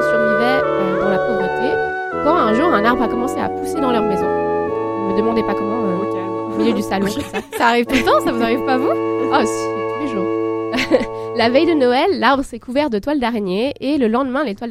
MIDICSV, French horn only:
0, 0, Header, 1, 2, 480
1, 0, Start_track
1, 0, Key_signature, 3, "major"
1, 0, Tempo, 753769
1, 1353, Time_signature, 3, 2, 24, 8
1, 1846, Tempo, 858369
1, 2326, Tempo, 927357
1, 2806, Tempo, 1008403
1, 3286, Tempo, 1083032
1, 4246, Tempo, 1050788
1, 6976, End_track
2, 0, Start_track
2, 0, Title_t, "French horn"
2, 0, Program_c, 0, 60
2, 0, Note_on_c, 0, 74, 85
2, 398, Note_on_c, 0, 73, 82
2, 407, Note_off_c, 0, 74, 0
2, 878, Note_on_c, 0, 69, 74
2, 888, Note_off_c, 0, 73, 0
2, 1186, Note_off_c, 0, 69, 0
2, 1352, Note_on_c, 0, 71, 77
2, 1848, Note_on_c, 0, 66, 64
2, 1856, Note_off_c, 0, 71, 0
2, 2329, Note_on_c, 0, 68, 58
2, 2336, Note_off_c, 0, 66, 0
2, 2808, Note_on_c, 0, 69, 50
2, 2815, Note_off_c, 0, 68, 0
2, 4008, Note_off_c, 0, 69, 0
2, 4249, Note_on_c, 0, 69, 50
2, 6044, Note_off_c, 0, 69, 0
2, 6976, End_track
0, 0, End_of_file